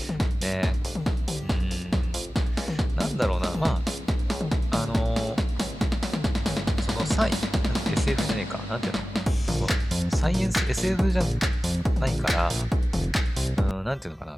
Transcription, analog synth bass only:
0, 0, Header, 1, 2, 480
1, 0, Start_track
1, 0, Key_signature, -5, "minor"
1, 0, Tempo, 431655
1, 702, Time_signature, 4, 2, 24, 8
1, 15243, End_track
2, 0, Start_track
2, 0, Title_t, "Analog synth bass"
2, 0, Program_c, 0, 38
2, 0, Note_on_c, 0, 29, 90
2, 180, Note_off_c, 0, 29, 0
2, 461, Note_on_c, 0, 29, 82
2, 660, Note_off_c, 0, 29, 0
2, 941, Note_on_c, 0, 29, 107
2, 1140, Note_off_c, 0, 29, 0
2, 1421, Note_on_c, 0, 36, 92
2, 1619, Note_off_c, 0, 36, 0
2, 1901, Note_on_c, 0, 29, 87
2, 2099, Note_off_c, 0, 29, 0
2, 2381, Note_on_c, 0, 41, 82
2, 2579, Note_off_c, 0, 41, 0
2, 2860, Note_on_c, 0, 37, 103
2, 3059, Note_off_c, 0, 37, 0
2, 3341, Note_on_c, 0, 32, 97
2, 3539, Note_off_c, 0, 32, 0
2, 3821, Note_on_c, 0, 37, 91
2, 4020, Note_off_c, 0, 37, 0
2, 4301, Note_on_c, 0, 37, 83
2, 4499, Note_off_c, 0, 37, 0
2, 4780, Note_on_c, 0, 37, 104
2, 4979, Note_off_c, 0, 37, 0
2, 5260, Note_on_c, 0, 32, 95
2, 5459, Note_off_c, 0, 32, 0
2, 5740, Note_on_c, 0, 37, 91
2, 5939, Note_off_c, 0, 37, 0
2, 6221, Note_on_c, 0, 37, 81
2, 6419, Note_off_c, 0, 37, 0
2, 6701, Note_on_c, 0, 30, 104
2, 6899, Note_off_c, 0, 30, 0
2, 7181, Note_on_c, 0, 37, 94
2, 7380, Note_off_c, 0, 37, 0
2, 7661, Note_on_c, 0, 30, 91
2, 7859, Note_off_c, 0, 30, 0
2, 8141, Note_on_c, 0, 30, 80
2, 8339, Note_off_c, 0, 30, 0
2, 8620, Note_on_c, 0, 30, 102
2, 8819, Note_off_c, 0, 30, 0
2, 9101, Note_on_c, 0, 37, 98
2, 9299, Note_off_c, 0, 37, 0
2, 10541, Note_on_c, 0, 34, 108
2, 10739, Note_off_c, 0, 34, 0
2, 11021, Note_on_c, 0, 41, 95
2, 11219, Note_off_c, 0, 41, 0
2, 11501, Note_on_c, 0, 34, 91
2, 11700, Note_off_c, 0, 34, 0
2, 11981, Note_on_c, 0, 34, 78
2, 12180, Note_off_c, 0, 34, 0
2, 12461, Note_on_c, 0, 34, 104
2, 12659, Note_off_c, 0, 34, 0
2, 12941, Note_on_c, 0, 41, 91
2, 13139, Note_off_c, 0, 41, 0
2, 13421, Note_on_c, 0, 34, 95
2, 13619, Note_off_c, 0, 34, 0
2, 13902, Note_on_c, 0, 34, 83
2, 14100, Note_off_c, 0, 34, 0
2, 14381, Note_on_c, 0, 29, 104
2, 14580, Note_off_c, 0, 29, 0
2, 14861, Note_on_c, 0, 36, 92
2, 15060, Note_off_c, 0, 36, 0
2, 15243, End_track
0, 0, End_of_file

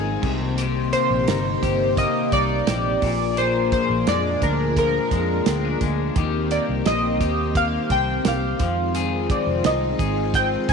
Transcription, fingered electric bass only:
0, 0, Header, 1, 2, 480
1, 0, Start_track
1, 0, Key_signature, -3, "major"
1, 0, Tempo, 697674
1, 398, Time_signature, 4, 2, 24, 8
1, 7381, End_track
2, 0, Start_track
2, 0, Title_t, "Fingered electric bass"
2, 0, Program_c, 0, 33
2, 0, Note_on_c, 0, 32, 98
2, 110, Note_off_c, 0, 32, 0
2, 159, Note_on_c, 0, 36, 85
2, 638, Note_off_c, 0, 36, 0
2, 760, Note_on_c, 0, 34, 89
2, 855, Note_off_c, 0, 34, 0
2, 879, Note_on_c, 0, 31, 92
2, 1070, Note_off_c, 0, 31, 0
2, 1121, Note_on_c, 0, 31, 103
2, 1408, Note_off_c, 0, 31, 0
2, 1598, Note_on_c, 0, 36, 109
2, 1790, Note_off_c, 0, 36, 0
2, 1837, Note_on_c, 0, 34, 100
2, 2029, Note_off_c, 0, 34, 0
2, 2080, Note_on_c, 0, 34, 88
2, 2559, Note_off_c, 0, 34, 0
2, 2680, Note_on_c, 0, 34, 82
2, 2775, Note_off_c, 0, 34, 0
2, 2801, Note_on_c, 0, 41, 92
2, 2991, Note_off_c, 0, 41, 0
2, 3040, Note_on_c, 0, 38, 104
2, 3423, Note_off_c, 0, 38, 0
2, 3518, Note_on_c, 0, 41, 96
2, 3710, Note_off_c, 0, 41, 0
2, 3759, Note_on_c, 0, 38, 88
2, 3950, Note_off_c, 0, 38, 0
2, 3999, Note_on_c, 0, 38, 80
2, 4190, Note_off_c, 0, 38, 0
2, 4238, Note_on_c, 0, 39, 106
2, 4525, Note_off_c, 0, 39, 0
2, 4602, Note_on_c, 0, 36, 93
2, 4695, Note_off_c, 0, 36, 0
2, 4720, Note_on_c, 0, 34, 108
2, 4959, Note_off_c, 0, 34, 0
2, 4959, Note_on_c, 0, 39, 91
2, 5342, Note_off_c, 0, 39, 0
2, 5437, Note_on_c, 0, 36, 88
2, 5628, Note_off_c, 0, 36, 0
2, 5677, Note_on_c, 0, 36, 94
2, 5868, Note_off_c, 0, 36, 0
2, 5916, Note_on_c, 0, 41, 107
2, 6396, Note_off_c, 0, 41, 0
2, 6513, Note_on_c, 0, 29, 86
2, 6610, Note_off_c, 0, 29, 0
2, 6636, Note_on_c, 0, 36, 106
2, 6827, Note_off_c, 0, 36, 0
2, 6878, Note_on_c, 0, 32, 110
2, 7260, Note_off_c, 0, 32, 0
2, 7353, Note_on_c, 0, 36, 92
2, 7381, Note_off_c, 0, 36, 0
2, 7381, End_track
0, 0, End_of_file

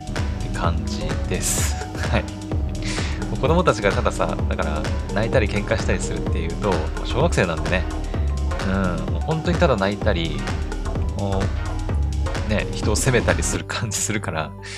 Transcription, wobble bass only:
0, 0, Header, 1, 2, 480
1, 0, Start_track
1, 0, Key_signature, -6, "minor"
1, 0, Tempo, 468750
1, 655, Time_signature, 4, 2, 24, 8
1, 13890, End_track
2, 0, Start_track
2, 0, Title_t, "Wobble bass"
2, 0, Program_c, 0, 39
2, 75, Note_on_c, 0, 27, 99
2, 400, Note_off_c, 0, 27, 0
2, 415, Note_on_c, 0, 27, 99
2, 639, Note_off_c, 0, 27, 0
2, 656, Note_on_c, 0, 37, 98
2, 1013, Note_off_c, 0, 37, 0
2, 1034, Note_on_c, 0, 27, 96
2, 1359, Note_off_c, 0, 27, 0
2, 1375, Note_on_c, 0, 27, 99
2, 1599, Note_off_c, 0, 27, 0
2, 2575, Note_on_c, 0, 27, 99
2, 2799, Note_off_c, 0, 27, 0
2, 2815, Note_on_c, 0, 27, 99
2, 3039, Note_off_c, 0, 27, 0
2, 3055, Note_on_c, 0, 27, 96
2, 3412, Note_off_c, 0, 27, 0
2, 3434, Note_on_c, 0, 27, 103
2, 3652, Note_off_c, 0, 27, 0
2, 3915, Note_on_c, 0, 27, 100
2, 4240, Note_off_c, 0, 27, 0
2, 4256, Note_on_c, 0, 27, 101
2, 4480, Note_off_c, 0, 27, 0
2, 4495, Note_on_c, 0, 37, 99
2, 4852, Note_off_c, 0, 37, 0
2, 4876, Note_on_c, 0, 27, 98
2, 5200, Note_off_c, 0, 27, 0
2, 5217, Note_on_c, 0, 27, 99
2, 5440, Note_off_c, 0, 27, 0
2, 5455, Note_on_c, 0, 27, 101
2, 5919, Note_off_c, 0, 27, 0
2, 5935, Note_on_c, 0, 27, 100
2, 6292, Note_off_c, 0, 27, 0
2, 6314, Note_on_c, 0, 27, 99
2, 6399, Note_off_c, 0, 27, 0
2, 6415, Note_on_c, 0, 27, 101
2, 6639, Note_off_c, 0, 27, 0
2, 6655, Note_on_c, 0, 27, 100
2, 6879, Note_off_c, 0, 27, 0
2, 9056, Note_on_c, 0, 27, 97
2, 9280, Note_off_c, 0, 27, 0
2, 10256, Note_on_c, 0, 27, 99
2, 10480, Note_off_c, 0, 27, 0
2, 10495, Note_on_c, 0, 27, 98
2, 10719, Note_off_c, 0, 27, 0
2, 12896, Note_on_c, 0, 27, 98
2, 13120, Note_off_c, 0, 27, 0
2, 13375, Note_on_c, 0, 27, 96
2, 13599, Note_off_c, 0, 27, 0
2, 13616, Note_on_c, 0, 27, 100
2, 13890, Note_off_c, 0, 27, 0
2, 13890, End_track
0, 0, End_of_file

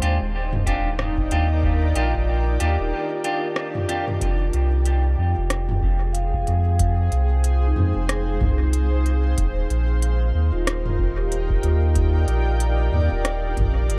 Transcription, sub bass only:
0, 0, Header, 1, 2, 480
1, 0, Start_track
1, 0, Tempo, 645161
1, 1218, Time_signature, 4, 2, 24, 8
1, 10401, End_track
2, 0, Start_track
2, 0, Title_t, "Sub bass"
2, 0, Program_c, 0, 38
2, 20, Note_on_c, 0, 39, 86
2, 142, Note_off_c, 0, 39, 0
2, 159, Note_on_c, 0, 27, 95
2, 959, Note_off_c, 0, 27, 0
2, 978, Note_on_c, 0, 39, 90
2, 1439, Note_off_c, 0, 39, 0
2, 1458, Note_on_c, 0, 34, 90
2, 1918, Note_off_c, 0, 34, 0
2, 1942, Note_on_c, 0, 39, 88
2, 2063, Note_off_c, 0, 39, 0
2, 2081, Note_on_c, 0, 27, 98
2, 2179, Note_off_c, 0, 27, 0
2, 3136, Note_on_c, 0, 29, 99
2, 3353, Note_off_c, 0, 29, 0
2, 3376, Note_on_c, 0, 36, 91
2, 3837, Note_off_c, 0, 36, 0
2, 3857, Note_on_c, 0, 41, 87
2, 3981, Note_off_c, 0, 41, 0
2, 4001, Note_on_c, 0, 29, 96
2, 4800, Note_off_c, 0, 29, 0
2, 4819, Note_on_c, 0, 41, 92
2, 5279, Note_off_c, 0, 41, 0
2, 5299, Note_on_c, 0, 36, 94
2, 5759, Note_off_c, 0, 36, 0
2, 5780, Note_on_c, 0, 41, 90
2, 5902, Note_off_c, 0, 41, 0
2, 5918, Note_on_c, 0, 29, 99
2, 6239, Note_off_c, 0, 29, 0
2, 6257, Note_on_c, 0, 36, 82
2, 6958, Note_off_c, 0, 36, 0
2, 6978, Note_on_c, 0, 27, 100
2, 7194, Note_off_c, 0, 27, 0
2, 7219, Note_on_c, 0, 34, 90
2, 7679, Note_off_c, 0, 34, 0
2, 7699, Note_on_c, 0, 39, 89
2, 7821, Note_off_c, 0, 39, 0
2, 7834, Note_on_c, 0, 27, 100
2, 8637, Note_off_c, 0, 27, 0
2, 8655, Note_on_c, 0, 39, 94
2, 9117, Note_off_c, 0, 39, 0
2, 9136, Note_on_c, 0, 34, 92
2, 9598, Note_off_c, 0, 34, 0
2, 9616, Note_on_c, 0, 39, 88
2, 9740, Note_off_c, 0, 39, 0
2, 9757, Note_on_c, 0, 27, 97
2, 10079, Note_off_c, 0, 27, 0
2, 10098, Note_on_c, 0, 34, 83
2, 10335, Note_off_c, 0, 34, 0
2, 10340, Note_on_c, 0, 31, 80
2, 10401, Note_off_c, 0, 31, 0
2, 10401, End_track
0, 0, End_of_file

